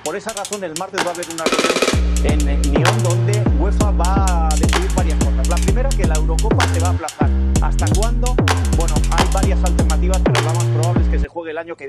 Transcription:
0.06 closed hi-hat
0.29 closed hi-hat
0.37 closed hi-hat
0.45 closed hi-hat
0.53 closed hi-hat
0.76 closed hi-hat
0.99 clap, closed hi-hat
1.07 closed hi-hat
1.15 closed hi-hat
1.23 closed hi-hat
1.30 closed hi-hat
1.38 closed hi-hat
1.46 snare, closed hi-hat
1.52 snare, closed hi-hat
1.59 snare, closed hi-hat
1.64 snare
1.70 snare, closed hi-hat
1.76 snare, closed hi-hat
1.82 snare, closed hi-hat
1.88 snare, closed hi-hat
1.93 808-style bass A#1, closed hi-hat
2.16 closed hi-hat
2.29 808-style bass A#1, closed hi-hat
2.40 closed hi-hat
2.64 closed hi-hat
2.76 808-style bass A#2
2.87 clap, closed hi-hat
2.93 closed hi-hat
2.99 closed hi-hat
3.05 closed hi-hat
3.10 closed hi-hat
3.33 closed hi-hat
3.46 808-style bass A#1
3.80 808-style bass A#1, closed hi-hat
4.05 closed hi-hat
4.16 808-style bass A#1
4.27 closed hi-hat
4.51 closed hi-hat, open hi-hat
4.57 closed hi-hat
4.63 808-style bass A#1, closed hi-hat
4.69 closed hi-hat
4.74 clap, closed hi-hat
4.82 closed hi-hat
4.87 808-style bass G#1, closed hi-hat
4.98 808-style bass A#1, closed hi-hat
5.10 closed hi-hat
5.21 808-style bass A#1, closed hi-hat
5.45 closed hi-hat
5.51 closed hi-hat
5.57 closed hi-hat
5.62 closed hi-hat
5.68 808-style bass F1, closed hi-hat
5.91 closed hi-hat
6.04 808-style bass G#1, closed hi-hat
6.15 closed hi-hat
6.39 closed hi-hat
6.51 808-style bass F2
6.62 clap, closed hi-hat
6.68 closed hi-hat
6.74 closed hi-hat
6.80 closed hi-hat
6.85 closed hi-hat
7.08 closed hi-hat
7.21 808-style bass C2
7.56 808-style bass F1, closed hi-hat
7.79 808-style bass G#2, closed hi-hat
7.87 closed hi-hat
7.91 808-style bass F1, closed hi-hat
8.03 closed hi-hat
8.26 closed hi-hat
8.38 808-style bass F2
8.49 clap, closed hi-hat
8.57 closed hi-hat
8.62 808-style bass C2, closed hi-hat
8.73 808-style bass F1, closed hi-hat
8.80 closed hi-hat
8.88 closed hi-hat
8.96 808-style bass F1, closed hi-hat
9.04 closed hi-hat
9.12 closed hi-hat
9.19 808-style bass G#1, clap, closed hi-hat
9.26 closed hi-hat
9.32 closed hi-hat
9.37 closed hi-hat
9.43 808-style bass A#1, closed hi-hat
9.66 closed hi-hat
9.79 808-style bass A#1, closed hi-hat
9.90 closed hi-hat
10.14 closed hi-hat
10.26 808-style bass A#2
10.37 clap, closed hi-hat
10.43 closed hi-hat
10.49 closed hi-hat
10.55 closed hi-hat
10.60 closed hi-hat
10.83 closed hi-hat
10.96 808-style bass A#1

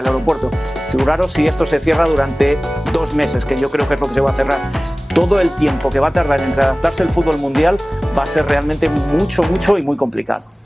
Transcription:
0.05 grand piano F#3 F#4 A4 C#5 E5 F#5, kick, snare, clap, tambourine, cabasa, shaker
0.17 tambourine
0.29 muted trumpet A4, open hi-hat, tambourine, cabasa, shaker
0.41 fingered electric bass F#1, tambourine, cabasa
0.52 grand piano F#3 F#4 A4 C#5 E5 F#5, muted trumpet A4, kick, tambourine, cabasa, shaker
0.65 snare, tambourine
0.75 grand piano F#3 F#4 A4 C#5 E5 F#5, muted trumpet A4, open hi-hat, tambourine, cabasa, shaker
0.88 fingered electric bass E1, muted trumpet A4, tambourine, cabasa
0.99 kick, snare, clap, tambourine, cabasa, shaker
1.12 tambourine
1.23 open hi-hat, tambourine, cabasa, shaker
1.35 fingered electric bass A1, grand piano F#3 F#4 A4 C#5 E5 F#5, muted trumpet F#4, finger snap, cabasa
1.46 kick, open hi-hat, tambourine, cabasa
1.58 grand piano F#3 F#4 A4 C#5 E5 F#5, tambourine
1.70 open hi-hat, tambourine, cabasa, shaker
1.82 fingered electric bass E1, tambourine, cabasa
1.93 grand piano F#3 F#4 A4 C#5 E5 F#5, kick, snare, clap, tambourine, cabasa, shaker
2.05 finger snap, snare
2.16 fingered electric bass F#1, open hi-hat, tambourine, cabasa, shaker
2.29 tambourine, cabasa
2.40 fingered electric bass B1, grand piano B3 F#4 A4 B4 D5 F#5, kick, tambourine, cabasa, shaker
2.52 closed hi-hat, tambourine
2.63 grand piano B3 F#4 A4 B4 D5 F#5, open hi-hat, tambourine, cabasa, shaker
2.75 fingered electric bass A1, tambourine, cabasa
2.87 muted trumpet A4, kick, snare, clap, tambourine, cabasa, shaker
2.99 tambourine
3.10 snare, open hi-hat, tambourine, cabasa, shaker
3.22 fingered electric bass D2, grand piano B3 F#4 A4 B4 D5 F#5, finger snap, tambourine, cabasa
3.34 fingered electric bass F#1, kick, tambourine, cabasa, shaker
3.46 grand piano B3 F#4 A4 B4 D5 F#5, closed hi-hat, tambourine
3.57 open hi-hat, tambourine, cabasa, shaker
3.70 snare, tambourine, cabasa
3.80 grand piano C#4 F#4 A4 B4 D5 E5, kick, snare, clap, tambourine, cabasa, shaker
3.93 tambourine
4.04 muted trumpet G#4, open hi-hat, tambourine, cabasa, shaker
4.16 fingered electric bass C#2, tambourine, cabasa
4.27 grand piano C#4 F#4 G#4 B4 C#5 F#5, muted trumpet G#4, kick, tambourine, cabasa, shaker
4.40 snare, tambourine
4.51 grand piano C#4 F#4 G#4 B4 C#5 F#5, muted trumpet F#4, open hi-hat, tambourine, cabasa, shaker
4.63 fingered electric bass B1, tambourine, cabasa
4.74 muted trumpet E4, kick, snare, clap, tambourine, cabasa, shaker
4.86 tambourine
4.98 open hi-hat, tambourine, cabasa, shaker
5.10 fingered electric bass F#2, grand piano C#4 F#4 G#4 B4 C#5 F#5, finger snap, tambourine, cabasa
5.21 kick, open hi-hat, tambourine, cabasa
5.33 grand piano C#4 F#4 G#4 B4 C#5 F#5, tambourine
5.45 muted trumpet F#4, open hi-hat, tambourine, cabasa, shaker
5.57 fingered electric bass B1, tambourine, cabasa
5.68 grand piano F#3 F#4 G#4 B4 C#5 E5, kick, snare, clap, tambourine, cabasa, shaker
5.80 finger snap, snare, tambourine
5.91 fingered electric bass F#1, open hi-hat, tambourine, cabasa, shaker
6.03 tambourine, cabasa
6.15 fingered electric bass F#1, grand piano F#3 F#4 A4 C#5 E5 F#5, kick, tambourine, cabasa, shaker
6.27 closed hi-hat, tambourine
6.38 grand piano F#3 F#4 A4 C#5 E5 F#5, open hi-hat, tambourine, cabasa, shaker
6.50 fingered electric bass E1, tambourine, cabasa
6.61 muted trumpet A4, kick, snare, clap, tambourine, cabasa, shaker
6.75 tambourine
6.85 snare, open hi-hat, tambourine, cabasa, shaker
6.98 fingered electric bass A1, grand piano F#3 F#4 A4 C#5 E5 F#5, finger snap, tambourine, cabasa
7.09 fingered electric bass C#2, kick, snare, tambourine, cabasa, shaker
7.21 grand piano F#3 F#4 A4 C#5 E5 F#5, tambourine
7.32 open hi-hat, tambourine, cabasa, shaker
7.45 snare, tambourine, cabasa
7.55 grand piano F#3 F#4 A4 C#5 E5 F#5, kick, snare, clap, tambourine, cabasa, shaker
7.68 tambourine
7.79 muted trumpet A4, open hi-hat, tambourine, cabasa, shaker
7.91 fingered electric bass F#1, tambourine, cabasa
8.02 grand piano E3 D4 E4 A4 B4 D5, muted trumpet A4, kick, tambourine, cabasa, shaker
8.15 snare, tambourine
8.26 grand piano E3 D4 E4 A4 B4 D5, muted trumpet A4, open hi-hat, tambourine, cabasa, shaker
8.38 fingered electric bass E1, muted trumpet A4, finger snap, tambourine, cabasa
8.49 kick, snare, clap, tambourine, cabasa, shaker
8.62 open hi-hat, tambourine
8.72 open hi-hat, tambourine, cabasa, shaker
8.85 fingered electric bass A1, grand piano E3 D4 E4 A4 B4 D5, muted trumpet F#4, finger snap, tambourine, cabasa
8.96 kick, open hi-hat, tambourine, cabasa
9.08 grand piano E3 D4 E4 A4 B4 D5, tambourine
9.20 fingered electric bass B1, open hi-hat, tambourine, cabasa, shaker
9.32 closed hi-hat, tambourine, cabasa
9.42 grand piano E3 D4 E4 A4 B4 C#5, kick, clap, tambourine, cabasa, shaker
9.55 fingered electric bass E2, finger snap, closed hi-hat, tambourine
9.66 clap, open hi-hat, tambourine, cabasa, shaker

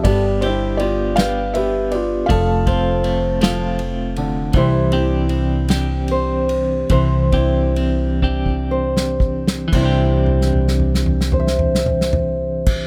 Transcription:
Already playing: clean electric guitar D4 G4
0.04 upright bass G1, steel-string acoustic guitar G3 A4, clean electric guitar B3, felt piano G4 D5, kick, ride
0.41 clean electric guitar D4 G4, steel-string acoustic guitar G4, felt piano C5, ride
0.45 felt piano E4
0.77 clean electric guitar B3, felt piano F4 D5, ride
1.16 clean electric guitar B3 D4 G4, felt piano B4 F5, snare, ride
1.54 felt piano G4 E5, steel-string acoustic guitar B4, ride
1.91 felt piano F4 D5, ride
2.26 upright bass F1, steel-string acoustic guitar F3, clean electric guitar A3, felt piano F5, kick, ride
2.31 felt piano A4, steel-string acoustic guitar A4
2.66 clean electric guitar A3 C4 F4, steel-string acoustic guitar C4, kick, ride
3.04 clean electric guitar A3, ride
3.41 steel-string acoustic guitar F3, clean electric guitar A3 C4 F4, snare, ride
3.79 ride
4.16 steel-string acoustic guitar D3, ride
4.53 upright bass C2, steel-string acoustic guitar C3 G3 E4 G4, clean electric guitar E3, kick, ride
4.58 steel-string acoustic guitar C5
4.92 clean electric guitar C4 D4 G4, steel-string acoustic guitar E4, ride
5.29 clean electric guitar C4, ride
5.68 clean electric guitar C4 D4 G4, snare, ride
6.08 steel-string acoustic guitar C5, ride
6.49 ride
6.90 upright bass C2, steel-string acoustic guitar C3 C5, clean electric guitar E3, kick, ride
7.32 clean electric guitar C4 D4 G4, steel-string acoustic guitar E4, kick, ride
7.76 clean electric guitar C4, ride
8.22 clean electric guitar C4 D4 G4, kick
8.46 kick
8.71 steel-string acoustic guitar C5
8.97 snare
9.20 kick
9.47 snare
9.68 clean electric guitar E3
9.72 upright bass C2, steel-string acoustic guitar C3 G3 E4, clean electric guitar C4, kick, crash
9.79 clean electric guitar D4, steel-string acoustic guitar G4 C5
9.85 clean electric guitar G4
10.26 floor tom
10.41 snare
10.53 floor tom
10.68 snare
10.80 floor tom
10.95 snare
11.06 floor tom
11.21 snare
11.32 steel-string acoustic guitar C5, floor tom
11.40 steel-string acoustic guitar E5
11.47 snare
11.59 floor tom
11.75 snare
11.86 floor tom
12.01 snare
12.13 floor tom
12.66 kick, crash

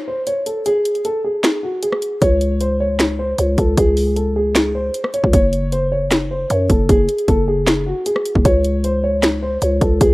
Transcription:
0.08 grand piano C5
0.27 grand piano C#5, closed hi-hat
0.46 grand piano A4, closed hi-hat
0.66 grand piano G#4, closed hi-hat
0.85 closed hi-hat, open hi-hat
0.95 closed hi-hat
1.05 grand piano A4, closed hi-hat
1.24 grand piano G#4
1.44 finger snap, snare, closed hi-hat
1.63 grand piano F#4
1.83 grand piano G#4, closed hi-hat
1.92 cross-stick
2.02 closed hi-hat
2.22 808-style bass C#2, grand piano C#5, kick, closed hi-hat
2.41 closed hi-hat
2.61 grand piano C5, closed hi-hat
2.80 grand piano C#5
3.00 finger snap, snare, closed hi-hat
3.19 grand piano C5
3.38 808-style bass C#2, grand piano C#5, closed hi-hat
3.58 808-style bass C#2, grand piano A4, kick, closed hi-hat
3.77 808-style bass C#2, grand piano G#4, kick, closed hi-hat
3.97 open hi-hat
4.16 grand piano A4, closed hi-hat
4.36 grand piano G#4
4.55 finger snap, snare, closed hi-hat
4.75 grand piano C5
4.94 closed hi-hat
5.04 cross-stick
5.14 grand piano C#5, closed hi-hat
5.24 808-style bass C#2, kick
5.33 808-style bass F#1, grand piano C#5, kick, closed hi-hat
5.53 closed hi-hat
5.72 grand piano C5, closed hi-hat
5.92 grand piano C#5
6.11 finger snap, snare, closed hi-hat
6.31 grand piano C5
6.50 808-style bass F#2, grand piano C#5, closed hi-hat
6.70 808-style bass F#1, grand piano A4, kick, closed hi-hat
6.89 808-style bass F#1, grand piano G#4, kick, closed hi-hat
7.09 closed hi-hat, open hi-hat
7.18 closed hi-hat
7.28 808-style bass F#1, grand piano A4, kick, closed hi-hat
7.48 grand piano G#4
7.67 finger snap, snare, closed hi-hat
7.86 grand piano F#4
8.06 grand piano G#4, closed hi-hat
8.16 cross-stick
8.25 closed hi-hat
8.35 808-style bass F#1, kick
8.45 808-style bass C#2, grand piano C#5, kick, closed hi-hat
8.64 closed hi-hat
8.84 grand piano C5, closed hi-hat
9.04 grand piano C#5
9.23 finger snap, snare, closed hi-hat
9.42 grand piano C5
9.62 808-style bass C#2, grand piano C#5, closed hi-hat
9.81 808-style bass C#2, grand piano A4, kick, closed hi-hat
10.01 808-style bass C#2, grand piano G#4, kick, closed hi-hat

